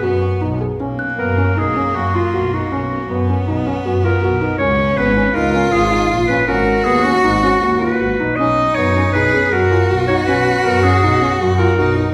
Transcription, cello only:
0, 0, Header, 1, 2, 480
1, 0, Start_track
1, 0, Tempo, 385356
1, 998, Time_signature, 5, 2, 24, 8
1, 3383, Tempo, 377596
1, 15362, End_track
2, 0, Start_track
2, 0, Title_t, "Cello"
2, 0, Program_c, 0, 42
2, 16, Note_on_c, 0, 59, 64
2, 703, Note_off_c, 0, 59, 0
2, 996, Note_on_c, 0, 58, 69
2, 3851, Note_on_c, 0, 59, 73
2, 3871, Note_off_c, 0, 58, 0
2, 5779, Note_on_c, 0, 61, 82
2, 5798, Note_off_c, 0, 59, 0
2, 6714, Note_off_c, 0, 61, 0
2, 6721, Note_on_c, 0, 65, 93
2, 8114, Note_off_c, 0, 65, 0
2, 8167, Note_on_c, 0, 66, 98
2, 10295, Note_off_c, 0, 66, 0
2, 10590, Note_on_c, 0, 63, 88
2, 11562, Note_on_c, 0, 68, 87
2, 11581, Note_off_c, 0, 63, 0
2, 12031, Note_on_c, 0, 66, 93
2, 12050, Note_off_c, 0, 68, 0
2, 14900, Note_off_c, 0, 66, 0
2, 14907, Note_on_c, 0, 63, 80
2, 15362, Note_off_c, 0, 63, 0
2, 15362, End_track
0, 0, End_of_file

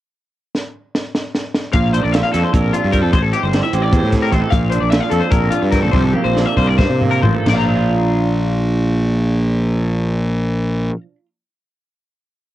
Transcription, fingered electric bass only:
0, 0, Header, 1, 2, 480
1, 0, Start_track
1, 0, Tempo, 397878
1, 415, Time_signature, 7, 3, 24, 8
1, 6175, Tempo, 412371
1, 7615, Tempo, 447094
1, 9055, Tempo, 465477
1, 14057, End_track
2, 0, Start_track
2, 0, Title_t, "Fingered electric bass"
2, 0, Program_c, 0, 33
2, 2098, Note_on_c, 0, 34, 84
2, 2420, Note_off_c, 0, 34, 0
2, 2467, Note_on_c, 0, 34, 72
2, 2678, Note_off_c, 0, 34, 0
2, 2826, Note_on_c, 0, 41, 74
2, 2930, Note_off_c, 0, 41, 0
2, 3064, Note_on_c, 0, 34, 98
2, 3276, Note_off_c, 0, 34, 0
2, 3429, Note_on_c, 0, 43, 71
2, 3667, Note_off_c, 0, 43, 0
2, 3667, Note_on_c, 0, 41, 75
2, 3770, Note_off_c, 0, 41, 0
2, 3783, Note_on_c, 0, 33, 96
2, 3995, Note_off_c, 0, 33, 0
2, 4142, Note_on_c, 0, 31, 77
2, 4354, Note_off_c, 0, 31, 0
2, 4502, Note_on_c, 0, 33, 80
2, 4713, Note_off_c, 0, 33, 0
2, 4742, Note_on_c, 0, 40, 90
2, 4846, Note_off_c, 0, 40, 0
2, 4863, Note_on_c, 0, 45, 63
2, 5181, Note_off_c, 0, 45, 0
2, 5221, Note_on_c, 0, 33, 84
2, 5325, Note_off_c, 0, 33, 0
2, 5459, Note_on_c, 0, 34, 80
2, 5778, Note_off_c, 0, 34, 0
2, 5814, Note_on_c, 0, 34, 78
2, 6028, Note_off_c, 0, 34, 0
2, 6173, Note_on_c, 0, 41, 74
2, 6278, Note_off_c, 0, 41, 0
2, 6409, Note_on_c, 0, 34, 99
2, 6620, Note_off_c, 0, 34, 0
2, 6765, Note_on_c, 0, 43, 64
2, 7003, Note_on_c, 0, 35, 78
2, 7021, Note_off_c, 0, 43, 0
2, 7111, Note_off_c, 0, 35, 0
2, 7128, Note_on_c, 0, 36, 101
2, 7344, Note_off_c, 0, 36, 0
2, 7490, Note_on_c, 0, 34, 78
2, 7705, Note_off_c, 0, 34, 0
2, 7845, Note_on_c, 0, 36, 80
2, 8054, Note_off_c, 0, 36, 0
2, 8078, Note_on_c, 0, 43, 88
2, 8184, Note_off_c, 0, 43, 0
2, 8199, Note_on_c, 0, 48, 66
2, 8522, Note_off_c, 0, 48, 0
2, 8561, Note_on_c, 0, 33, 87
2, 8670, Note_off_c, 0, 33, 0
2, 8803, Note_on_c, 0, 34, 83
2, 12352, Note_off_c, 0, 34, 0
2, 14057, End_track
0, 0, End_of_file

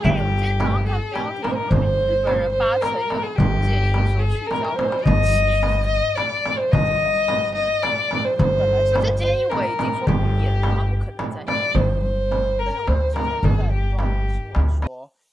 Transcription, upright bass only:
0, 0, Header, 1, 2, 480
1, 0, Start_track
1, 0, Tempo, 558659
1, 34, Time_signature, 3, 2, 24, 8
1, 12777, End_track
2, 0, Start_track
2, 0, Title_t, "Upright bass"
2, 0, Program_c, 0, 32
2, 38, Note_on_c, 0, 31, 94
2, 831, Note_off_c, 0, 31, 0
2, 1466, Note_on_c, 0, 31, 98
2, 2264, Note_off_c, 0, 31, 0
2, 2919, Note_on_c, 0, 31, 94
2, 3710, Note_off_c, 0, 31, 0
2, 4356, Note_on_c, 0, 31, 102
2, 5148, Note_off_c, 0, 31, 0
2, 5782, Note_on_c, 0, 31, 90
2, 6580, Note_off_c, 0, 31, 0
2, 7212, Note_on_c, 0, 31, 98
2, 8013, Note_off_c, 0, 31, 0
2, 8662, Note_on_c, 0, 31, 96
2, 9460, Note_off_c, 0, 31, 0
2, 10095, Note_on_c, 0, 31, 80
2, 10897, Note_off_c, 0, 31, 0
2, 11062, Note_on_c, 0, 38, 70
2, 11463, Note_off_c, 0, 38, 0
2, 11536, Note_on_c, 0, 31, 79
2, 12339, Note_off_c, 0, 31, 0
2, 12509, Note_on_c, 0, 38, 77
2, 12777, Note_off_c, 0, 38, 0
2, 12777, End_track
0, 0, End_of_file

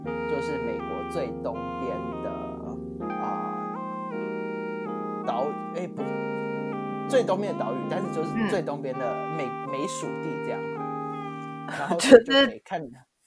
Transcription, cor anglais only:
0, 0, Header, 1, 2, 480
1, 0, Start_track
1, 0, Key_signature, -4, "minor"
1, 0, Tempo, 740741
1, 25, Time_signature, 4, 2, 24, 8
1, 7674, End_track
2, 0, Start_track
2, 0, Title_t, "Cor anglais"
2, 0, Program_c, 0, 69
2, 42, Note_on_c, 0, 70, 118
2, 515, Note_on_c, 0, 67, 96
2, 525, Note_off_c, 0, 70, 0
2, 825, Note_off_c, 0, 67, 0
2, 1000, Note_on_c, 0, 65, 100
2, 1379, Note_on_c, 0, 63, 83
2, 1389, Note_off_c, 0, 65, 0
2, 1713, Note_off_c, 0, 63, 0
2, 1955, Note_on_c, 0, 68, 107
2, 2433, Note_on_c, 0, 72, 110
2, 2443, Note_off_c, 0, 68, 0
2, 2665, Note_on_c, 0, 70, 95
2, 2675, Note_off_c, 0, 72, 0
2, 3152, Note_on_c, 0, 68, 103
2, 3162, Note_off_c, 0, 70, 0
2, 3389, Note_off_c, 0, 68, 0
2, 3394, Note_on_c, 0, 67, 88
2, 3742, Note_off_c, 0, 67, 0
2, 3873, Note_on_c, 0, 70, 107
2, 4360, Note_on_c, 0, 67, 93
2, 4370, Note_off_c, 0, 70, 0
2, 4667, Note_off_c, 0, 67, 0
2, 4834, Note_on_c, 0, 65, 96
2, 5215, Note_on_c, 0, 67, 92
2, 5224, Note_off_c, 0, 65, 0
2, 5551, Note_off_c, 0, 67, 0
2, 5788, Note_on_c, 0, 67, 114
2, 6240, Note_off_c, 0, 67, 0
2, 6267, Note_on_c, 0, 72, 105
2, 6500, Note_on_c, 0, 70, 106
2, 6510, Note_off_c, 0, 72, 0
2, 6979, Note_on_c, 0, 68, 104
2, 6989, Note_off_c, 0, 70, 0
2, 7215, Note_off_c, 0, 68, 0
2, 7215, Note_on_c, 0, 68, 88
2, 7287, Note_off_c, 0, 68, 0
2, 7287, Note_on_c, 0, 67, 88
2, 7598, Note_off_c, 0, 67, 0
2, 7674, End_track
0, 0, End_of_file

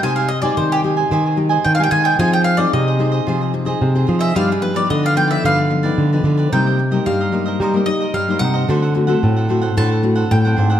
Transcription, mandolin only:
0, 0, Header, 1, 2, 480
1, 0, Start_track
1, 0, Key_signature, -3, "minor"
1, 0, Tempo, 541028
1, 28, Time_signature, 4, 2, 24, 8
1, 9576, End_track
2, 0, Start_track
2, 0, Title_t, "Mandolin"
2, 0, Program_c, 0, 25
2, 29, Note_on_c, 0, 80, 90
2, 136, Note_off_c, 0, 80, 0
2, 140, Note_on_c, 0, 77, 68
2, 252, Note_on_c, 0, 75, 85
2, 261, Note_off_c, 0, 77, 0
2, 366, Note_off_c, 0, 75, 0
2, 369, Note_on_c, 0, 74, 74
2, 495, Note_off_c, 0, 74, 0
2, 507, Note_on_c, 0, 72, 66
2, 624, Note_off_c, 0, 72, 0
2, 640, Note_on_c, 0, 67, 74
2, 709, Note_off_c, 0, 67, 0
2, 1460, Note_on_c, 0, 79, 74
2, 1541, Note_off_c, 0, 79, 0
2, 1550, Note_on_c, 0, 77, 77
2, 1624, Note_off_c, 0, 77, 0
2, 1628, Note_on_c, 0, 79, 83
2, 1691, Note_off_c, 0, 79, 0
2, 1695, Note_on_c, 0, 80, 103
2, 1815, Note_off_c, 0, 80, 0
2, 1818, Note_on_c, 0, 79, 72
2, 1940, Note_off_c, 0, 79, 0
2, 1947, Note_on_c, 0, 80, 89
2, 2064, Note_off_c, 0, 80, 0
2, 2070, Note_on_c, 0, 79, 83
2, 2164, Note_off_c, 0, 79, 0
2, 2168, Note_on_c, 0, 77, 85
2, 2282, Note_on_c, 0, 74, 77
2, 2294, Note_off_c, 0, 77, 0
2, 2411, Note_off_c, 0, 74, 0
2, 2425, Note_on_c, 0, 75, 72
2, 3351, Note_off_c, 0, 75, 0
2, 3731, Note_on_c, 0, 76, 81
2, 3855, Note_off_c, 0, 76, 0
2, 3869, Note_on_c, 0, 77, 88
2, 3985, Note_off_c, 0, 77, 0
2, 4011, Note_on_c, 0, 68, 49
2, 4099, Note_on_c, 0, 71, 76
2, 4116, Note_off_c, 0, 68, 0
2, 4220, Note_off_c, 0, 71, 0
2, 4224, Note_on_c, 0, 74, 76
2, 4342, Note_off_c, 0, 74, 0
2, 4349, Note_on_c, 0, 75, 76
2, 4465, Note_off_c, 0, 75, 0
2, 4487, Note_on_c, 0, 77, 91
2, 4582, Note_off_c, 0, 77, 0
2, 4586, Note_on_c, 0, 79, 90
2, 4703, Note_off_c, 0, 79, 0
2, 4708, Note_on_c, 0, 76, 77
2, 4824, Note_off_c, 0, 76, 0
2, 4839, Note_on_c, 0, 77, 82
2, 5280, Note_off_c, 0, 77, 0
2, 5790, Note_on_c, 0, 79, 78
2, 6235, Note_off_c, 0, 79, 0
2, 6264, Note_on_c, 0, 77, 78
2, 6950, Note_off_c, 0, 77, 0
2, 6973, Note_on_c, 0, 75, 87
2, 7212, Note_off_c, 0, 75, 0
2, 7222, Note_on_c, 0, 77, 70
2, 7443, Note_off_c, 0, 77, 0
2, 7446, Note_on_c, 0, 78, 97
2, 8141, Note_off_c, 0, 78, 0
2, 8673, Note_on_c, 0, 81, 94
2, 9116, Note_off_c, 0, 81, 0
2, 9149, Note_on_c, 0, 79, 83
2, 9576, Note_off_c, 0, 79, 0
2, 9576, End_track
0, 0, End_of_file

